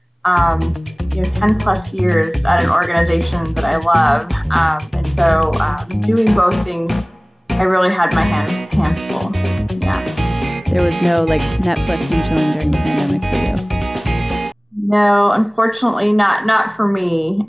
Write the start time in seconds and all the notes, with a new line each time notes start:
0.37 G#1 C#3, kick, closed hi-hat, claves, shekere
0.50 D#2, closed hi-hat, shekere
0.61 B2, cross-stick, closed hi-hat, shekere
0.75 D#3, closed hi-hat, shekere
0.86 closed hi-hat, claves, shekere
0.99 C#2 F3, kick, shekere
1.10 D#3, closed hi-hat, shekere
1.24 cross-stick, closed hi-hat, claves, shekere
1.35 G#1 F#3, kick, closed hi-hat, shekere
1.48 kick, closed hi-hat, shekere
1.60 G#3, kick, cross-stick, closed hi-hat, claves, shekere
1.75 F3, shekere
1.85 muted fingered electric bass stroke, closed hi-hat, shekere
1.98 G#2 F#3, closed hi-hat, claves, shekere
2.09 G#3, closed hi-hat, shekere
2.23 closed hi-hat, shekere
2.34 A#1 C#3, kick, closed hi-hat, claves, shekere
2.48 F2, closed hi-hat, shekere
2.59 B2, snare, closed hi-hat, shekere
2.72 muted clean electric guitar stroke, closed hi-hat, shekere
2.82 closed hi-hat, claves, shekere
2.96 D#2 F3, kick, closed hi-hat, shekere
3.08 D#3, open hi-hat, shekere
3.21 snare, claves, shekere
3.32 A#1 F3, kick, closed hi-hat, shekere
3.45 kick, closed hi-hat, shekere
3.56 G#3, kick, snare, closed hi-hat, claves, shekere
3.70 F3, snare, closed hi-hat, shekere
3.81 muted fingered electric bass stroke, closed hi-hat, shekere
3.94 A#2 F#3, snare, claves, shekere
4.06 G#3, kick, closed hi-hat, shekere
4.19 closed hi-hat, shekere
4.30 G#1, muted clean electric guitar stroke, kick, snare, closed hi-hat, claves, shekere
4.43 D#2, closed hi-hat, shekere
4.55 B2, snare, closed hi-hat, shekere
4.68 D#3, closed hi-hat, shekere
4.80 closed hi-hat, claves, shekere
4.93 C#2 F3, kick, shekere
5.05 D#3, snare, closed hi-hat, shekere
5.18 snare, closed hi-hat, claves, shekere
5.29 G#1 F#3, kick, closed hi-hat, shekere
5.43 kick, closed hi-hat, shekere
5.53 G#3, kick, snare, closed hi-hat, claves, shekere
5.68 F3, shekere
5.78 muted fingered electric bass stroke, closed hi-hat, shekere
5.91 G#2 F#3, closed hi-hat, claves, shekere
6.02 G#3, closed hi-hat, shekere
6.16 snare, closed hi-hat, shekere
6.27 A#1 F3 G#3 A#3, kick, snare, claves, shekere
6.51 A#1 F3 G#3 A#3, kick, snare, claves, shekere
6.89 A#1 F3 G#3 A#3, kick, snare, claves, shekere
7.50 A#1 F3 G#3 A#3, kick, snare, claves, shekere
8.11 A#1 F3 G#3 A#3, kick, snare, claves, shekere
8.22 G#2 F#3 G#3 B3 D#4, kick, crash, claves, shekere
8.37 D#4, closed hi-hat, shekere
8.47 F#3 B3 D#4, snare, closed hi-hat, shekere
8.62 shekere
8.72 D#2 D#3, closed hi-hat, claves, shekere
8.84 F3 B3 D#4, kick, snare, shekere
8.96 F#3 B3 D#4, open hi-hat, shekere
9.09 F#3, snare, closed hi-hat, claves, shekere
9.21 F#3, closed hi-hat, shekere
9.34 F#2 B3 D#4, snare, closed hi-hat, shekere
9.44 F#3 B3 D#4, snare, closed hi-hat, claves, shekere
9.57 G#2, kick, closed hi-hat, shekere
9.69 F#3, muted fingered electric bass stroke, closed hi-hat, shekere
9.82 F#2 D#4, muted clean electric guitar stroke, kick, closed hi-hat, claves, shekere
9.93 F#3 B3 D#4, kick, closed hi-hat, shekere
10.06 D#3, muted fingered electric bass stroke, snare, shekere
10.17 A#1 D#3 F3 A#3 C#4 G#4, kick, closed hi-hat, claves, shekere
10.30 A#3 C#4 G#4, shekere
10.41 C#3 F3 A#3 C#4 G#4, kick, snare, closed hi-hat, shekere
10.55 closed hi-hat, shekere
10.65 F2 C#3, closed hi-hat, claves, shekere
10.79 D#3 A#3 C#4 G#4, kick, closed hi-hat, shekere
10.90 F3 A#3 C#4 G#4, open hi-hat, shekere
11.03 F3, snare, closed hi-hat, claves, shekere
11.14 F3, closed hi-hat, shekere
11.27 G#1 A#3 C#4 G#4, shekere
11.39 C#3 F3 A#3 C#4 G#4, snare, closed hi-hat, claves, shekere
11.52 A#1, kick, closed hi-hat, shekere
11.63 muted clean electric guitar stroke, closed hi-hat, shekere
11.76 G#1 D#3 A#3 C#4 G#4, kick, closed hi-hat, claves, shekere
11.87 F3 A#3 C#4 G#4, kick, closed hi-hat, shekere
12.01 C#3, muted fingered electric bass stroke, snare, shekere
12.12 G#1 F3 F#3 B3 D#4 G#4, kick, closed hi-hat, claves, shekere
12.25 B3 D#4 G#4, closed hi-hat, shekere
12.36 F#3 B3 D#4 G#4, snare, closed hi-hat, shekere
12.49 snare, shekere
12.60 D#2 D#3, closed hi-hat, claves, shekere
12.73 F3 B3 D#4 G#4, kick, snare, shekere
12.84 B3 D#4 G#4, muted clean electric guitar stroke, open hi-hat, shekere
12.98 F#3, snare, closed hi-hat, claves, shekere
13.09 F#3, closed hi-hat, shekere
13.21 F#1 B3 D#4 G#4, closed hi-hat, shekere
13.32 D#3 F#3 B3 D#4 G#4, snare, closed hi-hat, claves, shekere
13.45 G#1, kick, closed hi-hat, shekere
13.56 F#3, closed hi-hat, shekere
13.70 F#1 F3 B3 D#4 G#4, kick, closed hi-hat, claves, shekere
13.81 F#3 B3 D#4 G#4, kick, closed hi-hat, shekere
13.94 muted clean electric guitar stroke, muted fingered electric bass stroke, snare, shekere
14.05 A#1 D#3 F3 A#3 C#4 G#4, kick, closed hi-hat, claves, shekere
14.18 A#3 C#4 G#4, shekere
14.28 F3 A#3 C#4 G#4, muted clean electric guitar stroke, kick, snare, closed hi-hat, shekere
14.42 snare, closed hi-hat, shekere